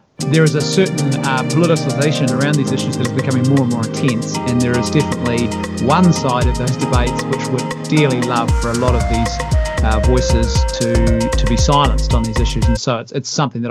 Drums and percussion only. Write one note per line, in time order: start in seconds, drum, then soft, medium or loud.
0.21 shaker medium
0.34 shaker soft
0.47 shaker medium
0.60 shaker medium
0.73 shaker medium
0.86 shaker medium
0.98 shaker loud
1.12 shaker medium
1.24 shaker medium
1.38 shaker soft
1.50 shaker medium
1.64 shaker soft
1.76 shaker medium
1.90 shaker medium
2.02 shaker medium
2.15 shaker medium
2.28 shaker medium
2.41 shaker soft
2.54 shaker medium
2.67 shaker medium
2.79 shaker medium
2.93 shaker medium
3.05 cross-stick loud
3.05 shaker loud
3.19 cross-stick medium
3.19 shaker medium
3.31 shaker medium
3.45 shaker soft
3.57 cross-stick loud
3.57 shaker medium
3.71 shaker soft
3.83 shaker medium
3.97 shaker medium
4.08 cross-stick medium
4.08 shaker medium
4.22 shaker soft
4.35 high agogo medium
4.35 shaker medium
4.48 shaker soft
4.60 shaker medium
4.74 high agogo medium
4.74 shaker medium
4.86 shaker medium
5.00 high agogo medium
5.00 shaker medium
5.12 cross-stick medium
5.12 shaker loud
5.26 cross-stick medium
5.26 high agogo medium
5.26 shaker medium
5.38 shaker medium
5.51 high agogo medium
5.51 shaker soft
5.64 cross-stick loud
5.64 shaker medium
5.78 shaker medium
5.90 high agogo medium
5.90 low woodblock medium
5.90 shaker medium
6.04 shaker soft
6.16 high agogo medium
6.16 shaker medium
6.29 shaker medium
6.42 kick loud
6.42 high agogo medium
6.42 shaker medium
6.55 shaker medium
6.67 shaker loud
6.81 high agogo medium
6.81 shaker medium
6.93 kick medium
6.93 shaker medium
7.07 high agogo medium
7.07 shaker medium
7.19 cross-stick loud
7.19 shaker loud
7.33 cross-stick medium
7.33 high agogo medium
7.33 shaker medium
7.45 shaker medium
7.59 high agogo medium
7.59 shaker medium
7.71 cross-stick loud
7.71 shaker medium
7.85 shaker soft
7.97 high agogo medium
7.97 low woodblock medium
7.97 shaker medium
8.10 shaker medium
8.22 cross-stick medium
8.22 high agogo medium
8.22 shaker medium
8.36 shaker soft
8.48 kick loud
8.48 high agogo medium
8.48 shaker medium
8.62 shaker medium
8.74 shaker loud
8.88 high agogo medium
8.88 shaker medium
9.00 kick medium
9.00 low woodblock medium
9.00 shaker medium
9.14 high agogo medium
9.14 shaker medium
9.26 cross-stick loud
9.26 shaker loud
9.40 cross-stick medium
9.40 high agogo medium
9.40 shaker medium
9.52 kick loud
9.52 shaker medium
9.65 high agogo medium
9.65 shaker medium
9.78 cross-stick loud
9.78 shaker medium
9.91 shaker medium
10.04 kick medium
10.04 high agogo medium
10.04 shaker medium
10.17 shaker medium
10.29 kick loud
10.29 high agogo medium
10.29 shaker medium
10.43 shaker medium
10.55 kick loud
10.55 high agogo medium
10.55 shaker medium
10.68 shaker medium
10.81 shaker loud
10.95 high agogo medium
10.95 shaker medium
11.07 kick medium
11.07 low woodblock medium
11.07 shaker medium
11.20 high agogo medium
11.20 shaker medium
11.33 cross-stick loud
11.33 shaker loud
11.46 cross-stick loud
11.46 high agogo medium
11.46 shaker medium
11.58 kick loud
11.58 shaker medium
11.72 high agogo medium
11.72 shaker medium
11.85 cross-stick loud
11.85 shaker medium
11.98 shaker medium
12.11 kick medium
12.11 high agogo medium
12.11 shaker medium
12.24 shaker medium
12.36 kick loud
12.36 cross-stick loud
12.36 high agogo medium
12.36 shaker medium
12.50 shaker medium
12.62 kick loud
12.62 high agogo medium
12.62 shaker medium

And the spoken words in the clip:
there is a certain uh, politicization around these issues that is becoming more and more intense, and there is definitely one side of those debates which would dearly love for a lot of these uh, voices to to be silenced on these issues, and so it's it's something that